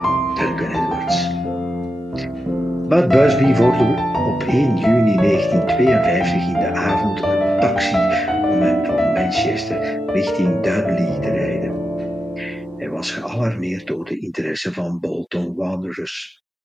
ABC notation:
X:1
M:3/4
L:1/16
Q:1/4=171
K:Dm
V:1 name="Upright piano"
c'4 b4 a2 g2 | f12- | f12 | e2 f2 g2 a2 g2 a2 |
b4 g4 e4 | ^c2 d2 e2 f2 e2 f2 | g4 f4 a4 | d2 e2 f2 g2 e2 f2 |
^f2 d2 e3 d e2 f2 | f4 e4 d2 B2 | ^c2 d2 e4 c4 | [D,,A,,F,A,DFd]12- |
[D,,A,,F,A,DFd]12 |]
V:2 name="Upright piano"
C,,4 [E,CB]8 | F,,4 [F,CA]8 | C,,4 [F,CA]8 | B,,,4 [F,DA]8 |
G,,,4 [E,EB]8 | A,,,4 [E,EA]8 | F,,4 [F,DA]8 | G,,4 [B,DG]8 |
^G,,4 [=B,DE]8 | A,,4 [A,DA]8 | A,,4 [A,^CG]8 | z12 |
z12 |]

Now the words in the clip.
Duncan Edwards. Wat Busby voor op 1 juni 1952 in de avond een taxi om hem van Manchester richting Dudley te rijden. Hij was gealarmeerd door de interesse van Bolton Wanderers.